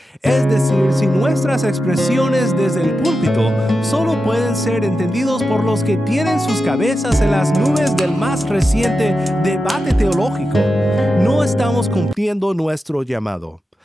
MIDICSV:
0, 0, Header, 1, 5, 480
1, 0, Start_track
1, 0, Tempo, 857143
1, 147, Time_signature, 4, 2, 24, 8
1, 6792, End_track
2, 0, Start_track
2, 0, Title_t, "Tine electric piano"
2, 0, Program_c, 0, 4
2, 140, Note_on_c, 0, 49, 72
2, 145, Note_on_c, 0, 60, 65
2, 152, Note_on_c, 0, 65, 63
2, 158, Note_on_c, 0, 75, 73
2, 248, Control_c, 0, 64, 127
2, 1801, Note_off_c, 0, 49, 0
2, 1804, Note_off_c, 0, 60, 0
2, 1807, Note_off_c, 0, 65, 0
2, 1810, Note_off_c, 0, 75, 0
2, 1821, Note_on_c, 0, 45, 67
2, 1827, Note_on_c, 0, 56, 56
2, 1833, Note_on_c, 0, 71, 57
2, 1835, Control_c, 0, 64, 0
2, 1839, Note_on_c, 0, 73, 70
2, 1920, Control_c, 0, 64, 127
2, 3721, Note_off_c, 0, 45, 0
2, 3725, Note_off_c, 0, 56, 0
2, 3727, Note_off_c, 0, 71, 0
2, 3731, Note_off_c, 0, 73, 0
2, 3980, Note_on_c, 0, 50, 71
2, 3986, Note_on_c, 0, 61, 63
2, 3992, Note_on_c, 0, 66, 65
2, 3994, Control_c, 0, 64, 0
2, 3998, Note_on_c, 0, 76, 78
2, 4084, Control_c, 0, 64, 127
2, 5881, Note_off_c, 0, 50, 0
2, 5884, Note_off_c, 0, 61, 0
2, 5887, Note_off_c, 0, 66, 0
2, 5890, Note_off_c, 0, 76, 0
2, 5900, Note_on_c, 0, 44, 70
2, 5906, Note_on_c, 0, 55, 67
2, 5911, Note_on_c, 0, 70, 65
2, 5915, Control_c, 0, 64, 0
2, 5917, Note_on_c, 0, 72, 76
2, 6018, Control_c, 0, 64, 127
2, 6792, Note_off_c, 0, 44, 0
2, 6792, Note_off_c, 0, 55, 0
2, 6792, Note_off_c, 0, 70, 0
2, 6792, Note_off_c, 0, 72, 0
2, 6792, End_track
3, 0, Start_track
3, 0, Title_t, "Ambient pad"
3, 0, Program_c, 1, 92
3, 148, Note_on_c, 1, 49, 81
3, 148, Note_on_c, 1, 56, 71
3, 148, Note_on_c, 1, 60, 71
3, 148, Note_on_c, 1, 63, 73
3, 148, Note_on_c, 1, 65, 90
3, 1811, Note_off_c, 1, 49, 0
3, 1811, Note_off_c, 1, 56, 0
3, 1811, Note_off_c, 1, 60, 0
3, 1811, Note_off_c, 1, 63, 0
3, 1811, Note_off_c, 1, 65, 0
3, 1826, Note_on_c, 1, 45, 77
3, 1826, Note_on_c, 1, 52, 72
3, 1826, Note_on_c, 1, 61, 69
3, 1826, Note_on_c, 1, 68, 86
3, 1827, Note_on_c, 1, 59, 74
3, 3965, Note_off_c, 1, 45, 0
3, 3965, Note_off_c, 1, 52, 0
3, 3965, Note_off_c, 1, 59, 0
3, 3965, Note_off_c, 1, 68, 0
3, 3985, Note_on_c, 1, 66, 91
3, 3986, Note_on_c, 1, 38, 80
3, 3986, Note_on_c, 1, 50, 74
3, 3986, Note_on_c, 1, 64, 75
3, 5884, Note_off_c, 1, 61, 0
3, 5887, Note_off_c, 1, 38, 0
3, 5887, Note_off_c, 1, 50, 0
3, 5887, Note_off_c, 1, 64, 0
3, 5887, Note_off_c, 1, 66, 0
3, 5906, Note_on_c, 1, 44, 79
3, 5906, Note_on_c, 1, 60, 69
3, 5907, Note_on_c, 1, 58, 75
3, 5907, Note_on_c, 1, 67, 91
3, 5908, Note_on_c, 1, 51, 75
3, 6792, Note_off_c, 1, 44, 0
3, 6792, Note_off_c, 1, 51, 0
3, 6792, Note_off_c, 1, 58, 0
3, 6792, Note_off_c, 1, 60, 0
3, 6792, Note_off_c, 1, 67, 0
3, 6792, End_track
4, 0, Start_track
4, 0, Title_t, "Nylon-string guitar"
4, 0, Program_c, 2, 24
4, 146, Note_on_c, 2, 49, 77
4, 386, Note_on_c, 2, 53, 56
4, 1100, Note_off_c, 2, 53, 0
4, 1106, Note_on_c, 2, 53, 61
4, 1587, Note_on_c, 2, 58, 53
4, 1706, Note_off_c, 2, 58, 0
4, 1706, Note_on_c, 2, 60, 54
4, 1824, Note_off_c, 2, 53, 0
4, 1826, Note_on_c, 2, 57, 74
4, 1875, Note_off_c, 2, 49, 0
4, 1875, Note_off_c, 2, 60, 0
4, 2064, Note_off_c, 2, 57, 0
4, 2067, Note_on_c, 2, 57, 79
4, 2307, Note_on_c, 2, 61, 56
4, 3025, Note_off_c, 2, 61, 0
4, 3028, Note_on_c, 2, 61, 64
4, 3507, Note_on_c, 2, 66, 54
4, 3628, Note_off_c, 2, 66, 0
4, 3628, Note_on_c, 2, 68, 52
4, 3988, Note_on_c, 2, 50, 80
4, 4027, Note_off_c, 2, 57, 0
4, 4036, Note_off_c, 2, 68, 0
4, 4228, Note_on_c, 2, 54, 58
4, 4940, Note_off_c, 2, 54, 0
4, 4947, Note_on_c, 2, 54, 67
4, 4988, Note_off_c, 2, 61, 0
4, 5427, Note_on_c, 2, 61, 55
4, 5904, Note_off_c, 2, 54, 0
4, 5907, Note_off_c, 2, 50, 0
4, 5907, Note_on_c, 2, 56, 82
4, 5955, Note_off_c, 2, 61, 0
4, 6146, Note_on_c, 2, 60, 59
4, 6792, Note_off_c, 2, 56, 0
4, 6792, Note_off_c, 2, 60, 0
4, 6792, End_track
5, 0, Start_track
5, 0, Title_t, "Drums"
5, 3987, Note_on_c, 9, 36, 99
5, 3988, Note_on_c, 9, 42, 71
5, 4043, Note_off_c, 9, 36, 0
5, 4044, Note_off_c, 9, 42, 0
5, 4227, Note_on_c, 9, 42, 44
5, 4283, Note_off_c, 9, 42, 0
5, 4287, Note_on_c, 9, 42, 55
5, 4343, Note_off_c, 9, 42, 0
5, 4348, Note_on_c, 9, 42, 68
5, 4404, Note_off_c, 9, 42, 0
5, 4407, Note_on_c, 9, 42, 82
5, 4463, Note_off_c, 9, 42, 0
5, 4469, Note_on_c, 9, 42, 67
5, 4473, Note_on_c, 9, 26, 108
5, 4525, Note_off_c, 9, 42, 0
5, 4529, Note_off_c, 9, 26, 0
5, 4708, Note_on_c, 9, 42, 68
5, 4764, Note_off_c, 9, 42, 0
5, 4827, Note_on_c, 9, 36, 76
5, 4883, Note_off_c, 9, 36, 0
5, 4946, Note_on_c, 9, 42, 66
5, 5002, Note_off_c, 9, 42, 0
5, 5188, Note_on_c, 9, 42, 64
5, 5244, Note_off_c, 9, 42, 0
5, 5426, Note_on_c, 9, 42, 65
5, 5433, Note_on_c, 9, 26, 102
5, 5482, Note_off_c, 9, 42, 0
5, 5489, Note_off_c, 9, 26, 0
5, 5546, Note_on_c, 9, 36, 85
5, 5602, Note_off_c, 9, 36, 0
5, 5669, Note_on_c, 9, 42, 65
5, 5725, Note_off_c, 9, 42, 0
5, 6792, End_track
0, 0, End_of_file